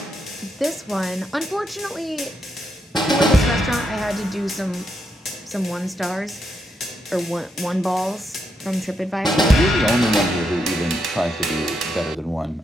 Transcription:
0.13 open hi-hat
0.26 open hi-hat
0.64 closed hi-hat
0.89 open hi-hat
1.03 open hi-hat
1.41 closed hi-hat
1.67 open hi-hat
1.79 open hi-hat
2.18 closed hi-hat
2.43 open hi-hat
2.56 open hi-hat
2.95 snare
3.08 snare
3.21 snare
3.34 kick, crash
3.72 closed hi-hat
3.97 open hi-hat
4.10 open hi-hat
4.49 closed hi-hat
4.73 open hi-hat
4.87 open hi-hat
5.25 closed hi-hat
5.51 open hi-hat
5.64 open hi-hat
6.02 closed hi-hat
6.28 open hi-hat
6.41 open hi-hat
6.80 closed hi-hat
7.05 open hi-hat
7.19 open hi-hat
7.57 closed hi-hat
7.83 open hi-hat
7.96 open hi-hat
8.34 closed hi-hat
8.60 open hi-hat
8.73 open hi-hat
9.25 snare
9.38 snare
9.50 kick, crash
9.88 hi-hat pedal, ride
10.01 snare
10.13 snare, ride
10.66 hi-hat pedal, ride
10.90 ride
11.04 ride
11.43 hi-hat pedal, ride
11.68 ride
11.81 ride

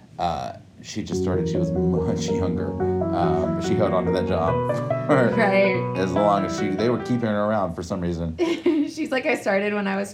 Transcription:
1.12 F#2 F#4
1.33 E3 A#4
1.54 F#2 C#5
1.75 F#3 F#4
1.96 F#2 A#4
2.17 A#3
2.28 A#4
2.38 F#2
2.59 C#4
2.80 F#2 F#4
3.01 E3 E4
3.22 F#2 F#4
3.43 F#3 E4
3.64 F#2 F#4
3.85 A#3 F#4
4.06 F#2 A#4
4.27 C#4
4.48 B2 B4
4.69 D3 D5
4.90 B2 E5
5.11 F#3 A#4
5.32 B2 B4
5.53 B3
5.64 B4
5.74 B2
5.95 C#4
6.16 E3 E4
6.37 G3 E4
6.58 E3 F#4
6.78 B3 E4
7.00 E3 G4
7.21 D4
7.41 E3 F#4
7.63 E4 G4

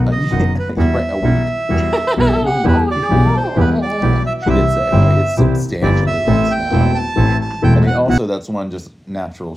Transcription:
0.12 D#5
0.31 F#1 F#2 D#3 F#3 B3 D#4 F#4
0.59 B4
0.77 E2 E3 G3 B3 E4 F#4 E5
1.22 B1 B2 E3 G3 B3 E4 F#4
1.69 E2 E3 G3 B3 E4 F#4
2.17 B1 B2 E3 G3 B3 E4 F#4
2.21 E5
2.46 F#5
2.63 E2 E3 G3 B3 E4 G4
2.68 B4
2.91 D5
3.10 B1 B2 E3 G3 B3 E4 G4
3.37 C5
3.56 E2 E3 G3 B3 E4 G4
3.60 B4
3.82 D5
4.02 B1 B2 E3 G3 B3 E4 G4
4.26 E5
4.42 C2 C4 E4 F#5
4.46 C2 C3 E3 G3 C4 G4 E5
4.91 G1 G2 E3 G3 C4 E4 G4
5.37 C2 C3 E3 G3 C4 E4 G4
5.82 G1 G2 E3 G3 C4 E4 G4 D5
6.07 E5
6.27 A1 A2 E3 A3 C4 E4 A4
6.51 G5
6.71 E1 E2 E3 A3 C4 E4 A4
6.95 A5
7.16 A1 A2 E3 A3 C4 E4 A4
7.41 A5
7.62 E1 E2 E3 A3 C4 E4 A4 G5
7.87 F#5
8.07 B1 B2 E3 F#3 B3 E4 F#4 F#5

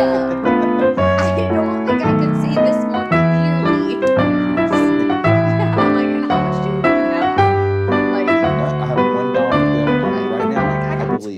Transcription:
Already playing: C2 C4 C5
0.43 A3 D4 F4 B4
0.47 B3
0.81 C4 C5
0.97 F#2 C#4 C#5
1.49 A3 E4 F#4
1.88 B3 B4
2.03 B1 D#3 A3 A4
2.56 A3 B3 D#4 D#5
2.94 F#4 F#5
3.10 E2 E3 E4 E5
3.63 G3 D4 E4 D5
3.68 D4
4.02 C4 C5
4.16 B1 D5
4.21 D4
4.57 E4 E5
4.70 G3 D4 E4 D5
5.10 F#4 F#5
5.24 A1 E4 E5
5.76 A3 C4 D4 G4 D5
6.30 D2 F#3 F#4 F#5
6.83 C4 D4 E4 F#4 E5
7.22 F#4 F#5
7.36 G2 G4 G5
7.88 G3 B3 F#4
7.92 D4 D5
8.27 E4 E5
8.42 D2 F#4 F#5
8.96 G3 B3 F#4 B4
9.34 C4 C5
9.50 D2 D4 D5
9.87 B3 B4
10.03 G3 B3 F#4
10.40 A3 A4
10.56 D2 G3 G4
11.09 G3 B3 F#4

